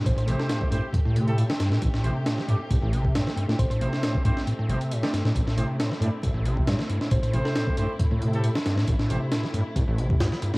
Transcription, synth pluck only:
X:1
M:4/4
L:1/16
Q:"Swing 16ths" 1/4=136
K:Am
V:1 name="Synth pluck"
c c z A3 z8 z2 | z16 | c c z12 z2 | z16 |
c c z A3 z8 z2 | z16 |]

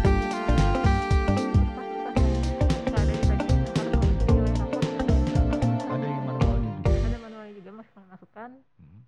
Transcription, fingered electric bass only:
X:1
M:4/4
L:1/16
Q:"Swing 16ths" 1/4=113
K:Gdor
V:1 name="Fingered electric bass" clef=bass
G,,, z2 B,,, G,,, z G,, z2 G,, z G,, z4 | C,,3 z3 D,, z C,, z C, z2 C,, _A,,, =A,,, | B,,,3 z3 C,, z B,,, z B,, z4 z | G,,, z2 G,,,2 z8 z3 |]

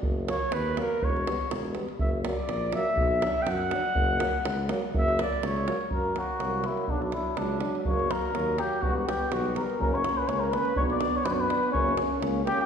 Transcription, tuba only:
X:1
M:2/4
L:1/8
Q:"Swing 16ths" 1/4=123
K:none
V:1 name="Tuba" clef=bass
^F,,,2 ^D,,2 | E,,,2 E,,,2 | ^F,,,2 ^A,,,2 | B,,,2 ^F,,2 |
^F,,,2 ^C,,2 | ^F,,,2 ^C,,2 | ^F,,2 ^B,,,2 | B,,,2 ^C,,2 |
^F,,,2 ^D,,2 | E,,,2 B,,,2 | ^F,,,2 ^C,,2 | B,,,2 ^F,,2 |
^F,,,2 ^C,,2 |]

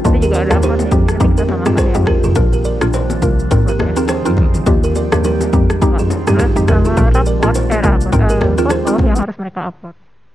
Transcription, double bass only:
X:1
M:4/4
L:1/16
Q:"Swing 16ths" 1/4=104
K:Eb
V:1 name="Double bass" clef=bass
E,,3 E,,3 F,,2 F,,3 G,,2 F,,2 F,,, | B,,,3 B,,,3 C,,2 A,,,2 E,,3 z3 | E,,3 E,,3 F,,2 z F,, z G,, z F,, F,,, z | B,,,3 B,,,3 C,,2 A,,,2 E,,3 z3 |]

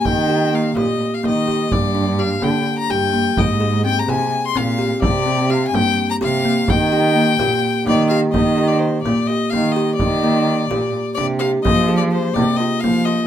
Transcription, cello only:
X:1
M:7/8
L:1/8
Q:1/4=127
K:Eb
V:1 name="Cello" clef=bass
E,3 B,, z E,2 | G,,3 D, z G,,2 | A,,3 C, z B,,2 | C,3 G,, z C,2 |
E,3 B,, z E,2 | E,3 B,, z E,2 | E,3 B,, z C,2 | F,3 C, z F,2 |]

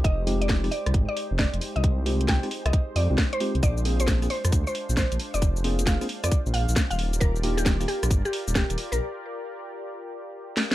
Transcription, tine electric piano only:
X:1
M:4/4
L:1/16
Q:"Swing 16ths" 1/4=134
K:Fdor
V:1 name="Tine electric piano"
z2 [A,CEFG]3 [A,CEFG] z8 z2 | z2 [A,CEFG]3 [A,CEFG] z4 z [A,CEFG] z2 [A,CEFG] z | z2 [B,CDFA]3 [B,CDFA] z8 z2 | z2 [B,CDFA]3 [B,CDFA] z8 z2 |
z2 [B,DEFG]3 [B,DEFG] z8 z2 | z16 |]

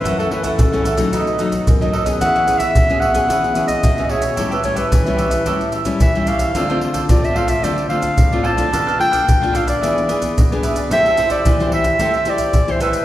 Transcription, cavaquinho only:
X:1
M:4/4
L:1/16
Q:1/4=110
K:Am
V:1 name="Cavaquinho"
[EA^c^f] [EAcf] [EAcf] [EAcf] z [Acf] [EAcf] [Acf] [^DAB^d]2 [DABd]3 [ABd] [DABd] [ABd] | [E^G^ce] [EGce] [EGce] [EGce] z [Gce] [EGce] [Gce] [EGce]2 [EGce]3 [Gce] [EGce] [Gce] | [GA^ce] [GAce] [GAce] [GAce] z [Ace] [GAce] [Ace] [GAce]2 [GAce]3 [Ace] [GAce] [Ace] | [FAcd] [FAcd] [FAcd] [FAcd] z [Acd] [FAcd] [Acd] [FAcd]2 [FAcd]3 [Acd] [FAcd] [Acd] |
[DABf] [DABf] [DABf] [DABf] z [ABf] [DABf] [ABf] [E^GBd]2 [EGBd]3 [GBd] [EGBd] [GBd] | [Aceg] [Aceg] [Aceg] [Aceg] z [ceg] [Aceg] [eg] [Aceg]2 [Aceg]3 [ceg] [Aceg] [ceg] |]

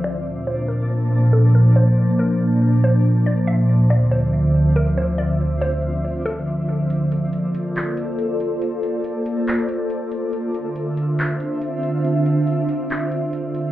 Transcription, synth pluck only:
X:1
M:4/4
L:1/8
Q:1/4=140
K:Bblyd
V:1 name="Synth pluck"
d2 c B z2 A B | c2 B3 c2 d | e2 d c z2 B c | d2 c3 A z2 |
z8 | z8 | z8 | z8 |]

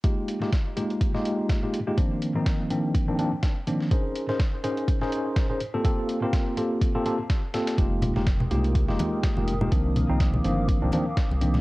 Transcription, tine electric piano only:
X:1
M:4/4
L:1/16
Q:"Swing 16ths" 1/4=124
K:Fdor
V:1 name="Tine electric piano"
[A,B,EFG]3 [A,B,EFG] z2 [A,B,EFG]3 [A,B,EFG]4 [A,B,EFG] z [A,B,EFG] | [E,F,B,CD]3 [E,F,B,CE]3 [E,F,B,CD]3 [E,F,B,CD] [E,F,B,CD] z3 [E,F,B,CD]2 | [_DEABc]3 [DEABc] z2 [DEABc]3 [DEABc]4 [DEABc] z [B,CFG=A] | [B,CFG=A]3 [B,CFGB]3 [B,CFGA]3 [B,CFGA] [B,CFGA] z3 [B,CFGA]2 |
[A,B,EFG]3 [A,B,EFG] z2 [A,B,EFG]3 [A,B,EFG]4 [A,B,EFG] z [A,B,EFG] | [E,F,B,CD]3 [E,F,B,CE]3 [E,F,B,CD]3 [E,F,B,CD] [E,F,B,CD] z3 [E,F,B,CD]2 |]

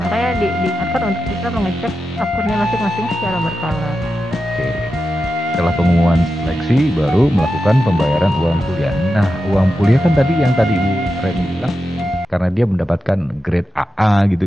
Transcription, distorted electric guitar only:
X:1
M:4/4
L:1/8
Q:1/4=98
K:none
V:1 name="Distorted electric guitar" clef=bass
[F,,C,F,]4 [F,,C,F,] [F,,C,F,]2 z | [_B,,F,_B,]4- [B,,F,B,] [B,,F,B,] [B,,F,B,]2 | [_E,_B,_E]4- [E,B,E] [E,B,E] [E,B,E]2 | [_G,,_D,_G,]4- [G,,D,G,] [G,,D,G,] [G,,D,G,] [F,,C,F,]- |
[F,,C,F,]4 [F,,C,F,] [F,,C,F,]2 z |]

